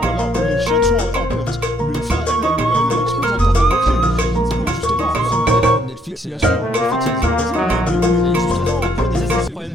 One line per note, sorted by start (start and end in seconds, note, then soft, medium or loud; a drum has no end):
0.00 0.77 A#1 medium
0.00 0.13 D#4 medium
0.00 0.13 D#5 medium
0.00 0.34 F5 medium
0.00 0.13 D#6 medium
0.00 cowbell medium
0.00 high conga soft
0.00 low timbale medium
0.00 low agogo loud
0.00 claves medium
0.00 maracas soft
0.18 0.31 A#3 medium
0.18 0.32 A#4 medium
0.18 0.32 A#5 medium
0.18 cowbell medium
0.18 maracas medium
0.34 0.61 F3 medium
0.34 0.61 F4 medium
0.34 0.66 C#5 loud
0.34 0.61 F5 medium
0.34 cowbell loud
0.34 high conga soft
0.34 low agogo medium
0.34 maracas medium
0.51 high conga soft
0.51 maracas soft
0.66 0.93 A#3 medium
0.66 0.93 A#4 medium
0.66 0.98 A#4 loud
0.66 0.93 A#5 medium
0.66 cowbell medium
0.66 high conga medium
0.66 low timbale medium
0.66 low agogo loud
0.66 claves medium
0.66 maracas soft
0.82 1.27 F1 medium
0.82 cowbell medium
0.82 high conga soft
0.82 maracas medium
0.99 1.12 F4 medium
0.99 1.12 F5 medium
0.99 1.12 F6 medium
0.99 cowbell loud
0.99 high conga soft
0.99 low agogo medium
0.99 maracas loud
1.14 1.41 C4 medium
1.14 1.41 C5 medium
1.14 1.41 C6 medium
1.14 high conga soft
1.14 low agogo loud
1.14 claves medium
1.14 maracas soft
1.30 2.05 A#1 medium
1.30 cowbell medium
1.30 high conga soft
1.30 low timbale medium
1.30 maracas soft
1.46 1.73 F4 medium
1.46 1.73 F5 medium
1.46 1.73 F6 medium
1.46 cowbell medium
1.46 high conga medium
1.46 maracas medium
1.62 cowbell loud
1.62 high conga soft
1.62 low agogo loud
1.62 claves medium
1.62 maracas medium
1.78 2.05 A#3 medium
1.78 2.05 A#4 medium
1.78 2.05 A#5 medium
1.78 high conga soft
1.78 maracas soft
1.94 cowbell medium
1.94 high conga loud
1.94 low timbale medium
1.94 low agogo medium
1.94 maracas soft
2.10 2.55 D#2 loud
2.10 2.37 F4 medium
2.10 2.37 F5 medium
2.10 2.37 F6 medium
2.10 cowbell medium
2.10 high conga soft
2.10 low conga medium
2.10 low agogo loud
2.10 claves medium
2.10 maracas medium
2.26 2.42 C#6 loud
2.26 cowbell loud
2.26 high conga soft
2.26 maracas loud
2.43 2.69 D#4 medium
2.43 2.69 D#5 medium
2.43 2.58 C#6 loud
2.43 2.69 D#6 medium
2.43 high conga soft
2.43 low agogo medium
2.43 maracas soft
2.58 3.33 A#1 loud
2.58 2.90 C#6 loud
2.58 cowbell medium
2.58 high conga soft
2.58 low timbale medium
2.58 low agogo loud
2.58 claves medium
2.58 maracas soft
2.74 2.88 A#3 medium
2.74 2.88 A#4 medium
2.74 2.88 A#5 medium
2.74 cowbell medium
2.74 high conga medium
2.74 maracas medium
2.90 3.17 F3 medium
2.90 3.17 F4 medium
2.90 3.17 F5 medium
2.90 3.25 C#6 medium
2.90 cowbell loud
2.90 high conga soft
2.90 low agogo medium
2.90 maracas medium
3.06 high conga soft
3.06 maracas soft
3.22 3.49 A#3 medium
3.22 3.49 A#4 medium
3.22 3.49 A#5 medium
3.22 3.38 F6 loud
3.22 cowbell medium
3.22 high conga medium
3.22 low timbale medium
3.22 low agogo loud
3.22 claves medium
3.22 maracas soft
3.37 3.68 F1 medium
3.37 3.55 D#6 loud
3.37 cowbell medium
3.37 high conga soft
3.37 maracas medium
3.54 3.68 F4 medium
3.54 3.68 F5 medium
3.54 4.17 D#6 loud
3.54 3.68 F6 medium
3.54 cowbell loud
3.54 high conga soft
3.54 low agogo medium
3.54 maracas medium
3.70 3.85 A1 medium
3.70 3.97 C4 medium
3.70 3.97 C5 medium
3.70 3.97 C6 medium
3.70 high conga soft
3.70 low agogo loud
3.70 claves medium
3.70 maracas soft
3.86 4.61 A#1 loud
3.86 cowbell medium
3.86 high conga soft
3.86 low timbale medium
3.86 maracas soft
4.03 4.29 F4 medium
4.03 4.29 F5 medium
4.03 4.29 F6 medium
4.03 cowbell medium
4.03 high conga medium
4.03 maracas medium
4.18 cowbell loud
4.18 low agogo loud
4.18 claves medium
4.18 maracas loud
4.35 4.61 A#3 medium
4.35 4.61 A#4 medium
4.35 4.61 A#5 medium
4.35 high conga soft
4.35 maracas soft
4.51 cowbell medium
4.51 high conga loud
4.51 low timbale medium
4.51 low agogo medium
4.51 maracas soft
4.67 5.11 D#2 loud
4.67 4.93 F4 medium
4.67 4.93 F5 medium
4.67 4.93 F6 medium
4.67 cowbell medium
4.67 high conga soft
4.67 low conga medium
4.67 low agogo loud
4.67 claves medium
4.67 maracas medium
4.83 4.99 C#6 loud
4.83 cowbell loud
4.83 high conga soft
4.83 low conga medium
4.83 maracas medium
4.99 5.25 D#4 medium
4.99 5.25 D#5 medium
4.99 5.16 C#6 loud
4.99 5.26 D#6 medium
4.99 high conga soft
4.99 low agogo medium
4.99 maracas soft
5.14 5.44 A#1 medium
5.14 5.47 C#6 medium
5.14 cowbell medium
5.14 high conga soft
5.14 low timbale medium
5.14 low agogo loud
5.14 claves medium
5.14 maracas soft
5.31 5.44 A#3 medium
5.31 5.44 A#4 medium
5.31 5.44 A#5 medium
5.31 cowbell medium
5.31 high conga medium
5.31 maracas medium
5.47 5.59 A#1 loud
5.47 5.57 A#4 loud
5.47 5.57 C5 loud
5.47 5.57 C#5 loud
5.47 5.59 C#6 loud
5.47 cowbell loud
5.47 low conga medium
5.47 high timbale loud
5.47 claves loud
5.47 maracas loud
5.63 5.75 A#1 medium
5.63 5.73 A#4 loud
5.63 5.73 C5 loud
5.63 5.73 C#5 loud
5.63 5.74 C#6 loud
5.63 cowbell loud
5.63 low conga loud
5.63 high timbale medium
5.63 claves loud
5.63 maracas loud
6.42 6.54 F2 loud
6.42 6.53 C5 loud
6.42 6.53 D#5 loud
6.42 6.53 F5 medium
6.42 6.54 F6 medium
6.42 cowbell loud
6.42 low conga loud
6.42 high timbale loud
6.42 claves loud
6.42 maracas loud
6.61 6.75 A2 medium
6.61 6.75 A3 loud
6.74 6.92 A#2 medium
6.74 6.91 A#3 loud
6.74 cowbell loud
6.74 high conga soft
6.74 low agogo loud
6.74 claves medium
6.74 maracas medium
6.91 7.23 C3 medium
6.91 7.17 C4 medium
6.91 7.23 C4 loud
6.91 7.17 C5 medium
6.91 7.18 C6 medium
6.91 high conga soft
6.91 maracas soft
7.06 cowbell medium
7.06 high conga loud
7.06 low timbale medium
7.06 low agogo medium
7.06 maracas soft
7.22 7.67 D#2 loud
7.22 7.53 A#2 medium
7.22 7.53 A#3 loud
7.22 7.49 F4 medium
7.22 7.49 F5 medium
7.22 7.50 F6 medium
7.22 cowbell medium
7.22 high conga soft
7.22 low conga medium
7.22 low agogo loud
7.22 claves medium
7.22 maracas medium
7.38 cowbell loud
7.38 high conga soft
7.38 maracas loud
7.54 7.85 F#2 medium
7.54 7.85 F#3 loud
7.54 7.81 D#4 medium
7.54 7.81 D#5 medium
7.54 7.81 D#6 medium
7.54 high conga soft
7.54 low agogo medium
7.54 maracas soft
7.69 8.45 A#1 medium
7.69 cowbell medium
7.69 high conga soft
7.69 low timbale medium
7.69 low agogo loud
7.69 claves medium
7.69 maracas soft
7.86 8.84 F3 loud
7.86 8.00 F4 medium
7.86 8.84 F4 medium
7.86 8.00 F5 medium
7.86 8.00 F6 medium
7.86 cowbell medium
7.86 high conga medium
7.86 maracas medium
8.02 8.29 F3 medium
8.02 8.29 F4 medium
8.02 8.29 F5 medium
8.02 cowbell loud
8.02 high conga soft
8.02 low agogo medium
8.02 maracas medium
8.18 high conga soft
8.18 maracas soft
8.34 8.48 A#3 medium
8.34 8.48 A#4 medium
8.34 8.48 A#5 medium
8.34 cowbell medium
8.34 high conga medium
8.34 low timbale medium
8.34 low agogo loud
8.34 claves medium
8.34 maracas soft
8.50 8.95 F1 loud
8.50 8.77 C4 medium
8.50 8.77 C5 medium
8.50 8.77 C6 medium
8.50 cowbell medium
8.50 high conga soft
8.50 maracas medium
8.66 cowbell loud
8.66 high conga soft
8.66 low agogo medium
8.66 maracas loud
8.82 8.96 F4 medium
8.82 8.96 F5 medium
8.82 8.96 F6 medium
8.82 high conga soft
8.82 low agogo loud
8.82 claves medium
8.82 maracas soft
8.98 9.48 A#1 loud
8.98 9.12 C4 medium
8.98 9.12 C5 medium
8.98 9.12 C6 medium
8.98 cowbell medium
8.98 high conga soft
8.98 low timbale medium
8.98 maracas soft
9.14 9.41 F3 medium
9.14 9.41 F4 medium
9.14 9.41 F5 medium
9.14 cowbell medium
9.14 high conga medium
9.14 maracas medium
9.30 9.39 A#2 medium
9.30 9.39 A#3 loud
9.30 cowbell loud
9.30 high conga soft
9.30 low agogo loud
9.30 claves medium
9.30 maracas loud